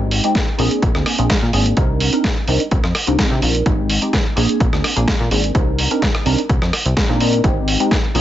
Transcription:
Already playing: analog synth bass G#1, analog polysynth G#3 C4 D#4 G4
0.11 open hi-hat
0.24 analog polysynth G#3 C4 D#4 G4, closed hi-hat
0.35 kick, snare, closed hi-hat
0.58 analog synth bass A#1, analog polysynth A#3 C4 D4 G#4, open hi-hat
0.71 closed hi-hat
0.82 analog synth bass A#1, kick, closed hi-hat
0.95 analog synth bass D2, cross-stick
1.06 cross-stick, open hi-hat
1.18 analog synth bass A#1, analog polysynth A#3 C4 D4 G#4, closed hi-hat
1.30 kick, snare, closed hi-hat
1.42 analog synth bass A#2
1.53 analog synth bass G#1, analog polysynth A#3 C4 D4 G#4, open hi-hat
1.66 closed hi-hat
1.77 analog synth bass C2, analog polysynth C4 D4 D#4 A#4, kick, closed hi-hat
2.00 open hi-hat
2.13 analog polysynth C4 D4 D#4 A#4, closed hi-hat
2.24 kick, snare, closed hi-hat
2.48 analog synth bass C2, analog polysynth C4 D4 D#4 A#4, open hi-hat
2.60 closed hi-hat
2.71 analog synth bass C2, kick, closed hi-hat
2.84 analog synth bass F2, cross-stick
2.95 cross-stick, open hi-hat
3.07 analog synth bass C2, analog polysynth C4 D4 D#4 A#4, closed hi-hat
3.19 kick, snare, closed hi-hat
3.31 analog synth bass C3
3.42 analog synth bass A#1, open hi-hat
3.55 closed hi-hat
3.66 analog synth bass G#1, analog polysynth G#3 C4 D#4 G4, kick, closed hi-hat
3.90 open hi-hat
4.02 analog polysynth G#3 C4 D#4 G4, closed hi-hat
4.13 kick, snare, closed hi-hat
4.36 analog synth bass A#1, analog polysynth A#3 C4 D4 G#4, open hi-hat
4.49 closed hi-hat
4.60 analog synth bass A#1, kick, closed hi-hat
4.73 analog synth bass D2, cross-stick
4.84 cross-stick, open hi-hat
4.96 analog synth bass A#1, analog polysynth A#3 C4 D4 G#4, closed hi-hat
5.08 kick, snare, closed hi-hat
5.20 analog synth bass A#2
5.31 analog synth bass G#1, analog polysynth A#3 C4 D4 G#4, open hi-hat
5.44 closed hi-hat
5.55 analog synth bass C2, analog polysynth C4 D4 D#4 A#4, kick, closed hi-hat
5.79 open hi-hat
5.91 analog polysynth C4 D4 D#4 A#4, closed hi-hat
6.02 kick, snare, closed hi-hat
6.15 cross-stick
6.26 analog synth bass C2, analog polysynth C4 D4 D#4 A#4, open hi-hat
6.38 closed hi-hat
6.49 analog synth bass C2, kick, closed hi-hat
6.62 analog synth bass F2, cross-stick
6.73 cross-stick, open hi-hat
6.86 analog synth bass C2, closed hi-hat
6.97 kick, snare, closed hi-hat
7.09 analog synth bass A#2, analog polysynth C4 D4 D#4 A#4
7.20 analog polysynth C4 D4 D#4 A#4, open hi-hat
7.33 closed hi-hat
7.44 analog synth bass G#1, analog polysynth G#3 C4 D#4 G4, kick, closed hi-hat
7.68 open hi-hat
7.80 analog polysynth G#3 C4 D#4 G4, closed hi-hat
7.91 kick, snare, closed hi-hat
8.14 analog synth bass A#1, analog polysynth A#3 C4 D4 G#4, open hi-hat

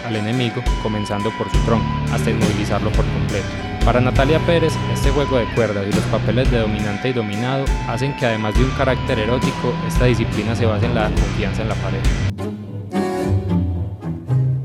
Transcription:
Already playing: tonewheel organ F#3 B3 D4
0.08 lead electric guitar F#5
0.33 snare, crash
0.66 lead electric guitar B5, kick, crash
1.20 crash
1.25 lead electric guitar B5
1.53 fingered electric bass D1, distorted electric guitar D2, kick, crash
2.07 crash
2.40 fingered electric bass B0, distorted electric guitar B1, snare, crash
2.93 fingered electric bass D1, distorted electric guitar D2, kick, crash
3.28 fingered electric bass B0, distorted electric guitar B1, lead electric guitar D5, crash
3.61 lead electric guitar F#5
3.81 fingered electric bass A1, distorted electric guitar A2, kick, snare, crash
4.15 fingered electric bass B0, distorted electric guitar B1, lead electric guitar B5, kick, crash
4.69 crash
4.75 lead electric guitar B5
5.03 fingered electric bass C1, distorted electric guitar C2, kick, crash
5.56 muted distorted electric guitar stroke, muted fingered electric bass stroke, crash
5.91 fingered electric bass B0, distorted electric guitar B1, snare, crash
6.45 fingered electric bass C1, distorted electric guitar C2, kick, crash
6.53 lead electric guitar F#5
6.79 crash
7.32 snare, crash
7.66 lead electric guitar A5, kick, crash
8.20 crash
8.30 lead electric guitar B5
8.55 fingered electric bass D1, distorted electric guitar D2, kick, crash
8.59 lead electric guitar D6
8.89 lead electric guitar B5
9.08 crash
9.41 fingered electric bass E1, distorted electric guitar E2, snare, crash
9.95 fingered electric bass B0, distorted electric guitar B1, kick, crash
10.28 fingered electric bass G1, distorted electric guitar G2, snare
10.56 high tom
10.82 fingered electric bass E1, distorted electric guitar E2, mid tom
11.00 floor tom
11.16 fingered electric bass B0, distorted electric guitar B1, kick, crash
11.71 crash
12.03 fingered electric bass C1, distorted electric guitar C2, kick, crash

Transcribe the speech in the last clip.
al enemigo, comenzando por su tronco, hasta inmovilizarlo por completo. Para Natalia Pérez, este juego de cuerdas y los papeles de dominante y dominado hacen que además de un carácter erótico, esta disciplina se base en la confianza en la pareja.